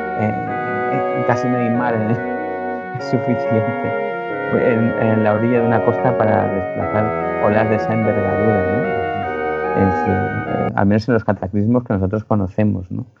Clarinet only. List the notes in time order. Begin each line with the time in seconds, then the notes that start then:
Already playing: A#4
0.49 B4
0.91 C#5
1.33 D#5
1.75 C#5
2.17 B4
3.45 C#5
3.90 A#4
4.33 B4
4.74 C#5
5.56 D#5
5.99 C#5
6.40 D#5
6.81 E5
7.22 D#5
7.63 C#5
8.04 D#5
8.84 F5
9.25 F#5
9.64 G#5
10.06 F#5
10.47 F5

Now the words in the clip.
Eh, casi no hay mar en, es suficiente en, la orilla de una costa para desplazar olas de esa envergadura, ¿no? Es, eh, al menos en los cataclismos que nosotros conocemos, ¿no?